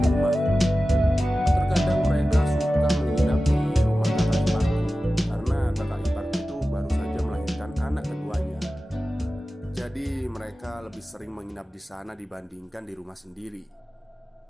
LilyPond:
<<
  \new Staff \with { instrumentName = "Soft synth lead" } { \time 4/4 \key d \major \tempo 4 = 105 d''8 e''4. fis''4 e''4 | d''2. r4 | r1 | r1 |
r1 | r1 | }
  \new Staff \with { instrumentName = "Kalimba" } { \time 4/4 \key d \major a'16 r8 b'16 r8 b'8. r16 d''16 r16 e''16 r16 d''16 r16 | a'16 r8 b'16 r8 b'8. r16 cis''16 r16 d''16 r16 cis''16 r16 | a'16 r8 b'16 r8 b'8. r16 d''16 r16 e''16 r16 d''16 r16 | a'16 r8 b'16 r8 b'8. r16 cis''16 r16 e''16 r16 d''16 r16 |
a'16 r8 b'16 r8 b'8. r16 d''16 r16 e''16 r16 d''16 r16 | a'16 r8 b'16 r8 b'8. r16 cis''16 r16 e''16 r16 d''16 r16 | }
  \new Staff \with { instrumentName = "Analog synth pad" } { \time 4/4 \key d \major << { <fis b'>1 | <a a'>1 | r1 | r1 |
r1 | r1 | } \\ { <d fis'>1~ | <d fis'>1 | r1 | r1 |
r1 | r1 | } >> }
  \new Staff \with { instrumentName = "Steel-string acoustic guitar" } { \time 4/4 \key d \major <g, fis b d'>4. <fis b d'>8 <g, fis b d'>4 <g, fis b d'>4 | <d fis a>4. <fis a cis'>8 <d fis a>4 <d fis a cis'>4 | <a, g d' e'>2 <a, g d' e'>8 <g d' e'>4. | <d fis a cis'>2 <d fis a cis'>8 <fis a cis'>4 <g, fis b d'>8~ |
<g, fis b d'>2 <g, fis b d'>8 <fis b d'>4. | <d fis a cis'>2 <d fis a cis'>8 <fis a cis'>4. | }
  \new Staff \with { instrumentName = "Fingered electric bass" } { \clef bass \time 4/4 \key d \major g,,8 r16 g,,8. g,,4 fis,,4 cis,8 | d,8 r16 d,8. d,8 d8 a,8. a,,16 g,,8 | a,,8 r16 a,,8. g,,4 e,,4 cis,8 | d,8 r16 d,8. d,8 d8 d,4 g,,8~ |
g,,8 r16 g,,8. g,,4 fis,,4 cis,8 | d,8 r16 d,8. d,8 d8 d,4 r8 | }
  \new DrumStaff \with { instrumentName = "Drums" } \drummode { \time 4/4 <hh bd>8 hh8 <hh sn>8 <hh bd>16 bd16 hh8 <hh bd>8 <hh sn>16 sn16 hh8 | <hh bd>8 hh8 <hh sn>8 <hh bd>16 bd16 <hh bd>8 <hh bd>8 <hh sn>16 sn16 <hh sn>16 <hh sn>16 | <hh bd>8 hh8 <hh sn>8 <hh bd>16 bd16 hh8 <hh bd>8 <hh sn>16 sn16 hh8 | <hh bd>8 <hh bd>8 <hh sn>8 <hh bd>16 bd16 hh8 <hh bd>8 <hh sn>16 sn16 hh8 |
<hh bd>8 hh8 <hh sn>8 <hh bd>16 bd16 hh8 <hh bd>8 <hh sn>16 sn16 hh8 | <hh bd sn>8 <hh sn>16 sn16 <hh sn>8 <hh sn>16 sn16 <hh bd sn>8 <hh sn>16 sn16 <hh sn>8 <hh sn>16 <hh sn>16 | }
>>